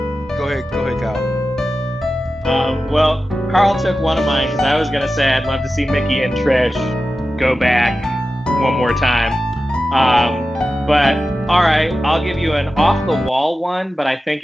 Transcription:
Already playing: fingered electric bass D2, grand piano G3 B3 D4 B4
0.29 fingered electric bass E1, grand piano D5
0.53 fingered electric bass D#1
0.71 fingered electric bass E1, grand piano G#3 B3 E4 B4
0.96 fingered electric bass C2
1.15 fingered electric bass B1, grand piano C5
1.58 fingered electric bass B1, grand piano D5
2.01 fingered electric bass E1, grand piano E5
2.25 fingered electric bass D#1
2.45 fingered electric bass E1, grand piano A3 C4 E4 B4
2.69 fingered electric bass F#1
2.88 fingered electric bass G1
3.30 fingered electric bass A1, grand piano G3 B3 C#4 F#4
3.55 grand piano B4
3.73 fingered electric bass C2, grand piano C#5
3.97 fingered electric bass C#2
4.17 fingered electric bass D2, grand piano F#3 A3 D4 D5
4.41 fingered electric bass B1
4.59 fingered electric bass A1, grand piano F#5
5.01 fingered electric bass A1, grand piano D5
5.44 fingered electric bass F1, grand piano E5
5.70 fingered electric bass F#1
5.88 fingered electric bass G1, grand piano G3 B3 D4 D5
6.13 fingered electric bass B1
6.31 fingered electric bass D2, grand piano B4
6.75 fingered electric bass B1, grand piano F#3 A3 D#4 D#5
7.18 fingered electric bass D2
7.42 fingered electric bass D#2
7.61 fingered electric bass E2, grand piano G3 B3 E4
7.85 fingered electric bass A1, grand piano G5
8.04 fingered electric bass B1, grand piano A5
8.46 fingered electric bass E2, grand piano D3 F#3 G#3 C#4 B5
8.89 fingered electric bass G1, grand piano D6
9.13 fingered electric bass G#1
9.26 grand piano G#5
9.31 fingered electric bass A1, grand piano A5
9.56 fingered electric bass C#2
9.69 grand piano A#5
9.74 fingered electric bass E2, grand piano B5
9.99 grand piano E3 A3 C#4
10.17 fingered electric bass E2, grand piano A5
10.55 grand piano G5
10.61 fingered electric bass C#2, grand piano F#5
11.04 fingered electric bass D2, grand piano G3 A3 D4 G5
11.28 fingered electric bass B1
11.47 fingered electric bass A1
11.90 fingered electric bass D2, grand piano F#3 A3 D4
12.34 fingered electric bass F1
12.57 fingered electric bass F#1
12.76 fingered electric bass G1, grand piano G2 B3 D4 G4 D5
13.01 fingered electric bass B1
13.10 grand piano B3 D4 G4 E5
13.20 fingered electric bass D2

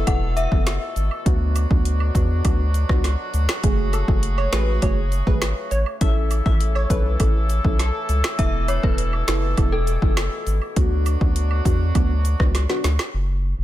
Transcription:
Already playing: woodwind section B2 E3 A3 E4 A4
0.07 analog synth bass E1, synth stab B3 E4 A4, synth bell F#5, kick, closed hi-hat, high woodblock
0.37 synth bell E5, closed hi-hat, cabasa
0.51 analog synth bass F#1, synth stab B3 E4 A4, kick
0.67 finger snap, snare, closed hi-hat, high woodblock
0.96 analog synth bass G#1, closed hi-hat, cabasa
1.11 high woodblock
1.25 analog synth bass D2, woodwind section D3 F#3 D4 F#4, synth stab B3 D4 F#4, kick, closed hi-hat
1.56 closed hi-hat, cabasa, high woodblock
1.70 analog synth bass D2, synth stab B3 D4 F#4, kick
1.85 closed hi-hat
2.00 high woodblock
2.15 analog synth bass E2, synth stab B3 D4 F#4, kick, closed hi-hat, cabasa
2.44 analog synth bass D2, synth stab B3 D4 F#4, kick, closed hi-hat, high woodblock
2.74 closed hi-hat, cabasa
2.89 analog synth bass C#2, synth stab B3 D4 F#4, kick, cross-stick
3.04 snare, closed hi-hat, high woodblock
3.34 analog synth bass D2, closed hi-hat, cabasa
3.49 finger snap, snare, high woodblock
3.63 analog synth bass F#1, woodwind section C#3 A3 G#4, synth stab A3 F#4 G#4, kick, closed hi-hat
3.93 synth pluck A4, closed hi-hat, cabasa, high woodblock
4.08 analog synth bass F#1, synth stab A3 F#4 G#4, kick
4.23 closed hi-hat
4.38 synth pluck C#5, high woodblock
4.53 analog synth bass A1, synth stab A3 F#4 G#4, synth pluck B4, finger snap, snare, closed hi-hat, cabasa
4.82 analog synth bass F#1, synth stab A3 F#4 G#4, synth pluck C#5, kick, closed hi-hat, high woodblock
5.12 closed hi-hat, cabasa
5.27 analog synth bass G#1, synth stab A3 F#4 G#4, synth pluck B4, kick
5.42 finger snap, snare, closed hi-hat, high woodblock
5.71 analog synth bass A1, synth pluck C#5, closed hi-hat, cabasa
5.86 high woodblock
6.01 analog synth bass A1, woodwind section E3 E4 A4, synth stab C#4 E4 A4, synth pluck E5, kick, closed hi-hat
6.31 closed hi-hat, cabasa, high woodblock
6.46 analog synth bass A1, synth stab C#4 E4 A4, synth pluck E5, kick
6.61 closed hi-hat
6.75 synth pluck C#5, high woodblock
6.90 analog synth bass B1, synth stab C#4 E4 A4, synth pluck B4, kick, closed hi-hat, cabasa
7.20 analog synth bass A1, synth stab C#4 E4 A4, kick, closed hi-hat, high woodblock
7.49 closed hi-hat, cabasa
7.64 analog synth bass B1, synth stab C#4 E4 A4, kick
7.79 synth pluck A4, snare, closed hi-hat, high woodblock
8.09 analog synth bass C#2, closed hi-hat, cabasa
8.24 finger snap, snare, high woodblock
8.39 analog synth bass E1, woodwind section B2, synth stab B3 E4 A4, synth bell E5, kick, closed hi-hat
8.68 synth bell C#5, closed hi-hat, cabasa, high woodblock
8.83 analog synth bass E1, synth stab B3 E4 A4, synth bell B4, kick
8.98 closed hi-hat
9.13 high woodblock
9.28 analog synth bass F#1, synth stab B3 E4 A4, finger snap, snare, closed hi-hat, cabasa
9.57 analog synth bass E1, synth stab B3 E4 A4, kick, closed hi-hat, high woodblock
9.72 synth bell A4
9.87 closed hi-hat, cabasa
10.02 analog synth bass F#1, synth stab B3 E4 A4, kick
10.17 finger snap, snare, closed hi-hat, high woodblock
10.47 analog synth bass G#1, closed hi-hat, cabasa
10.62 high woodblock
10.76 analog synth bass D2, woodwind section D3 F#3 D4 F#4, synth stab B3 D4 F#4, kick, closed hi-hat
11.06 closed hi-hat, cabasa, high woodblock
11.21 analog synth bass D2, synth stab B3 D4 F#4, kick
11.36 closed hi-hat
11.51 high woodblock
11.65 analog synth bass E2, synth stab B3 D4 F#4, kick, closed hi-hat, cabasa
11.95 analog synth bass D2, synth stab B3 D4 F#4, kick, closed hi-hat, high woodblock
12.25 closed hi-hat, cabasa
12.39 analog synth bass C#2, synth stab B3 D4 F#4, kick, cross-stick
12.55 snare, closed hi-hat, high woodblock
12.69 synth stab B3 D4 F#4, snare
12.84 analog synth bass D2, snare, closed hi-hat, cabasa
12.99 snare, high woodblock
13.14 analog synth bass F#1
13.59 analog synth bass F#1

